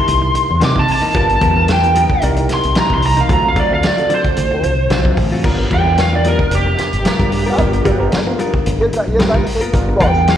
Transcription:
Already playing: reed electric piano D#4 E4 G4 A#4, lead electric guitar C6
0.08 fingered electric bass C2, muted clean electric guitar stroke, closed hi-hat
0.22 muted clean electric guitar stroke
0.35 muted clean electric guitar stroke, closed hi-hat
0.50 fingered electric bass E2
0.60 clean electric guitar C3 E3 A#3 D#4, fingered electric bass C3, snare, closed hi-hat
0.65 lead electric guitar D6
0.75 clean electric guitar C3 E3 A#3 D#4, kick
0.79 lead electric guitar A5
0.87 muted clean electric guitar stroke, open hi-hat
0.92 lead electric guitar A5
1.02 clean electric guitar E3 A#3 D#4
1.14 fingered electric bass G1, clean electric guitar G3 B3 F4 A#4, reed electric piano B3 D4 F4 A#4, lead electric guitar A5, kick, closed hi-hat
1.29 muted clean electric guitar stroke, closed hi-hat
1.41 fingered electric bass E2, clean electric guitar G3 B3 F4 A#4, kick, closed hi-hat
1.55 reed electric piano B3 D4 F4 A#4, muted clean electric guitar stroke
1.68 snare, closed hi-hat
1.73 lead electric guitar G5
1.83 reed electric piano B3 D4 F4 A#4, muted clean electric guitar stroke, closed hi-hat
1.95 clean electric guitar G3 B3 F4 A#4, closed hi-hat
2.10 muted clean electric guitar stroke, kick
2.22 fingered electric bass C2, reed electric piano D#4 E4 G4 A#4, muted clean electric guitar stroke, closed hi-hat
2.36 muted clean electric guitar stroke, closed hi-hat
2.49 muted clean electric guitar stroke, snare, closed hi-hat
2.54 lead electric guitar C6
2.63 fingered electric bass C2, closed hi-hat
2.75 clean electric guitar C3 E3 A#3 D#4, lead electric guitar A#5, snare, closed hi-hat
2.90 fingered electric bass C2, clean electric guitar C3 E3 A#3 D#4, kick
2.95 lead electric guitar C6
3.02 lead electric guitar A#5, muted clean electric guitar stroke, open hi-hat
3.17 clean electric guitar E3 A#3 D#4, lead electric guitar F5, closed hi-hat
3.29 fingered electric bass D2, clean electric guitar D3 F#3 C4 F4, reed electric piano C4 F4 F#4 A4, kick, closed hi-hat
3.33 lead electric guitar A#5
3.44 muted clean electric guitar stroke
3.48 lead electric guitar F5
3.56 fingered electric bass D2, clean electric guitar D3 F#3 C4 F4, kick, closed hi-hat
3.60 lead electric guitar D5
3.71 reed electric piano C4 F4 F#4 A4, lead electric guitar F5, muted clean electric guitar stroke
3.83 lead electric guitar D5, snare, closed hi-hat
3.97 reed electric piano C4 F4 F#4 A4, muted clean electric guitar stroke, closed hi-hat
4.10 clean electric guitar D3 F#3 C4 F4, closed hi-hat
4.15 lead electric guitar C5
4.24 muted clean electric guitar stroke, kick, closed hi-hat
4.36 fingered electric bass D2, muted clean electric guitar stroke, closed hi-hat
4.51 muted clean electric guitar stroke
4.63 fingered electric bass C2, muted clean electric guitar stroke, closed hi-hat
4.90 fingered electric bass B1, clean electric guitar D3 F#3 C4 F4, snare, closed hi-hat
5.05 clean electric guitar D3 F#3 C4 F4, kick
5.17 fingered electric bass A1, muted clean electric guitar stroke, kick, open hi-hat
5.32 clean electric guitar F#3 C4 F4
5.43 fingered electric bass G1, clean electric guitar G3 B3 F4 A#4, reed electric piano B3 D4 F4 A#4, kick, crash
5.59 muted clean electric guitar stroke
5.71 fingered electric bass E2, clean electric guitar G3 B3 F4 A#4, lead electric guitar G5, kick, closed hi-hat
5.85 reed electric piano B3 D4 F4 A#4, muted clean electric guitar stroke
5.98 lead electric guitar F5, snare, closed hi-hat
6.12 reed electric piano B3 D4 F4 A#4, lead electric guitar D5, muted clean electric guitar stroke
6.24 clean electric guitar G3 B3 F4 A#4, closed hi-hat
6.29 lead electric guitar A#4
6.39 muted clean electric guitar stroke, kick
6.51 fingered electric bass F1, lead electric guitar G4, muted clean electric guitar stroke, closed hi-hat
6.67 muted clean electric guitar stroke
6.78 muted clean electric guitar stroke, snare, closed hi-hat
6.93 fingered electric bass G1, closed hi-hat
7.05 clean electric guitar G3 B3 F4 A#4, snare, closed hi-hat
7.19 fingered electric bass G2, clean electric guitar G3 B3 F4 A#4, kick, closed hi-hat
7.32 muted clean electric guitar stroke, open hi-hat
7.46 clean electric guitar B3 F4 A#4
7.58 fingered electric bass G1, reed electric piano B3 D4 F4 A#4, kick, closed hi-hat
7.73 muted clean electric guitar stroke, closed hi-hat
7.85 fingered electric bass G1, clean electric guitar G3 B3 F4 A#4, kick, closed hi-hat
7.98 reed electric piano B3 D4 F4 A#4, muted clean electric guitar stroke
8.12 snare, closed hi-hat
8.26 reed electric piano B3 D4 F4 A#4, muted clean electric guitar stroke
8.39 clean electric guitar G3 B3 F4 A#4, closed hi-hat
8.54 muted clean electric guitar stroke, kick
8.66 fingered electric bass G1, muted clean electric guitar stroke, closed hi-hat
8.81 muted clean electric guitar stroke
8.93 muted clean electric guitar stroke, closed hi-hat
9.08 fingered electric bass B1
9.19 fingered electric bass G2, clean electric guitar G3 B3 F4 A#4, snare, closed hi-hat
9.34 clean electric guitar G3 B3 F4 A#4, kick
9.46 muted clean electric guitar stroke, open hi-hat
9.61 clean electric guitar B3 F4 A#4, closed hi-hat
9.73 fingered electric bass G1, reed electric piano B3 D4 F4 A#4, kick, closed hi-hat
9.89 muted clean electric guitar stroke
10.00 fingered electric bass E2, clean electric guitar G3 B3 F4 A#4, lead electric guitar G5, kick, closed hi-hat
10.15 reed electric piano B3 D4 F4 A#4, muted clean electric guitar stroke
10.28 lead electric guitar F5, snare, closed hi-hat

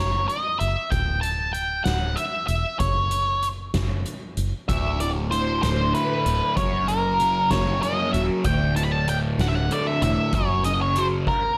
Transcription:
Already playing: fingered electric bass F#1, lead electric guitar C#5
0.28 lead electric guitar D#5, closed hi-hat
0.59 fingered electric bass F#1, lead electric guitar E5, closed hi-hat
0.90 fingered electric bass D1, lead electric guitar G5, kick, closed hi-hat
1.21 lead electric guitar A5, closed hi-hat
1.53 lead electric guitar G5, closed hi-hat
1.84 fingered electric bass D1, lead electric guitar F#5, snare, closed hi-hat
2.16 lead electric guitar E5, closed hi-hat
2.47 fingered electric bass E1, lead electric guitar E5, closed hi-hat
2.79 fingered electric bass F#1, lead electric guitar C#5, kick, closed hi-hat
3.11 closed hi-hat
3.42 closed hi-hat
3.74 fingered electric bass F#1, kick, snare, closed hi-hat
4.05 closed hi-hat
4.37 fingered electric bass F#1, closed hi-hat
4.69 fingered electric bass D1, distorted electric guitar D2, lead electric guitar E5, kick, closed hi-hat
5.00 distorted electric guitar A2, lead electric guitar D5, closed hi-hat
5.31 distorted electric guitar A2, lead electric guitar C5, closed hi-hat
5.63 fingered electric bass D1, distorted electric guitar D3, lead electric guitar C5, snare, closed hi-hat
5.94 distorted electric guitar A3, lead electric guitar B4, closed hi-hat
6.26 fingered electric bass D1, distorted electric guitar A2, closed hi-hat
6.56 fingered electric bass F#1, distorted electric guitar F#2, lead electric guitar C#5, kick, closed hi-hat
6.88 distorted electric guitar C#3, lead electric guitar A#4, closed hi-hat
7.19 distorted electric guitar F#3, closed hi-hat
7.50 fingered electric bass F#1, distorted electric guitar A#3, lead electric guitar C#5, kick, snare, closed hi-hat
7.82 distorted electric guitar C#4, lead electric guitar D#5, closed hi-hat
8.13 fingered electric bass D#1, distorted electric guitar F#3, lead electric guitar E5, closed hi-hat
8.44 fingered electric bass D1, distorted electric guitar D2, lead electric guitar G5, kick, closed hi-hat
8.76 distorted electric guitar A2, lead electric guitar A5, closed hi-hat
8.83 lead electric guitar B5
8.91 lead electric guitar A5
9.08 distorted electric guitar A2, lead electric guitar G5, closed hi-hat
9.39 fingered electric bass D1, distorted electric guitar D3, lead electric guitar F#5, snare, closed hi-hat
9.48 lead electric guitar E5
9.55 lead electric guitar F#5
9.71 distorted electric guitar A3, lead electric guitar D5, closed hi-hat
9.87 lead electric guitar E5
10.02 fingered electric bass E1, distorted electric guitar A2, lead electric guitar E5, closed hi-hat
10.33 fingered electric bass F#1, distorted electric guitar F#2, lead electric guitar C#5, kick, closed hi-hat
10.64 distorted electric guitar C#3, lead electric guitar D#5, closed hi-hat
10.81 lead electric guitar C#5
10.95 distorted electric guitar F#3, lead electric guitar C5, closed hi-hat
11.26 lead electric guitar A#4, kick, crash

